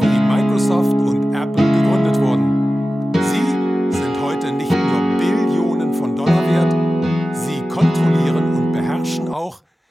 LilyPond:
\new Staff \with { instrumentName = "Steel-string acoustic guitar" } { \time 4/4 \key cis \dorian \tempo 4 = 77 <cis gis cis' e' gis'>2 <cis gis cis' e' gis'>2 | <fis ais cis' fis' gis'>4 <ais cis' fis' gis'>4 <fis ais cis' fis' gis'>2 | <e fis b fis' gis'>4 <fis b fis' gis'>4 <e fis b fis' gis'>2 | }